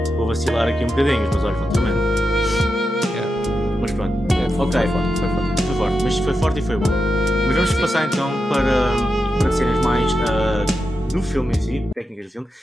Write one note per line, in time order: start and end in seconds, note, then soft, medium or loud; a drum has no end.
0.00 0.86 D#2 loud
0.00 1.68 D#3 medium
0.00 1.70 C#4 medium
0.00 1.72 F4 medium
0.00 1.71 G4 medium
0.00 1.74 A#4 medium
0.00 1.71 D#5 medium
0.00 1.70 F5 medium
0.00 1.71 C6 medium
0.05 closed hi-hat medium
0.47 0.90 D#4 medium
0.47 cross-stick loud
0.47 closed hi-hat medium
0.88 1.29 D#2 medium
0.88 1.08 F4 loud
0.88 closed hi-hat soft
1.09 1.70 C#4 medium
1.32 1.71 A1 medium
1.32 kick medium
1.32 closed hi-hat soft
1.70 4.24 G#3 medium
1.70 4.25 F4 medium
1.75 2.56 G#1 loud
1.75 4.28 C3 medium
1.75 4.28 G#3 medium
1.75 4.28 A#3 medium
1.75 3.06 A#4 loud
1.75 4.27 A#4 medium
1.75 11.92 F5 medium
1.75 kick loud
1.75 closed hi-hat medium
1.81 4.29 C5 medium
2.17 closed hi-hat medium
2.60 2.69 G1 soft
2.60 kick medium
2.60 closed hi-hat medium
3.02 3.89 G#4 loud
3.02 snare loud
3.02 closed hi-hat medium
3.44 3.84 G1 loud
3.44 closed hi-hat medium
3.88 4.26 F#1 medium
3.88 closed hi-hat soft
4.25 6.79 F3 medium
4.25 6.81 D#4 medium
4.29 5.11 F1 loud
4.29 6.82 D#3 medium
4.29 6.82 F#3 medium
4.29 6.82 A3 medium
4.29 4.47 F#4 loud
4.29 kick loud
4.29 closed hi-hat medium
4.36 6.84 A4 medium
4.72 5.54 F4 loud
4.72 closed hi-hat medium
5.16 6.45 F#1 medium
5.16 closed hi-hat medium
5.54 5.62 F4 medium
5.54 closed hi-hat medium
5.58 6.55 F#4 loud
5.58 snare loud
6.00 closed hi-hat medium
6.42 6.82 A1 medium
6.42 kick medium
6.42 closed hi-hat soft
6.80 9.34 G#3 medium
6.80 6.89 A4 medium
6.84 7.67 G#1 loud
6.84 9.38 C3 medium
6.84 9.38 G#3 medium
6.84 9.38 A#3 medium
6.84 9.36 F4 medium
6.84 8.17 A#4 loud
6.84 9.38 A#4 medium
6.84 kick loud
6.84 closed hi-hat medium
6.92 9.40 C5 medium
7.27 closed hi-hat medium
7.70 7.80 G1 soft
7.70 kick medium
7.70 closed hi-hat medium
8.12 9.46 G#4 loud
8.12 snare loud
8.12 closed hi-hat medium
8.54 8.95 G1 medium
8.54 closed hi-hat medium
8.98 9.38 F#1 medium
8.98 closed hi-hat medium
9.36 11.90 F3 medium
9.36 11.91 D#4 medium
9.41 10.22 F1 loud
9.41 11.93 D#3 medium
9.41 11.93 A3 medium
9.41 11.93 F#4 medium
9.41 kick loud
9.41 closed hi-hat medium
9.45 11.13 A4 loud
9.45 11.93 A4 medium
9.83 closed hi-hat medium
10.27 11.56 F#1 medium
10.27 closed hi-hat medium
10.68 snare loud
10.68 closed hi-hat medium
11.10 closed hi-hat medium
11.53 11.92 A1 medium
11.53 kick loud
11.53 closed hi-hat medium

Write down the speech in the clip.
vou vacilar aqui um bocadinho, os meus olhos vão tremer. Yeah. Mas pronto, É, foi, Ok. foi forte, foi forte. foi forte, mas foi forte e foi bom. Mas vamos Sim. passar então para, para cenas mais ah, do filme em si, técnicas do filme.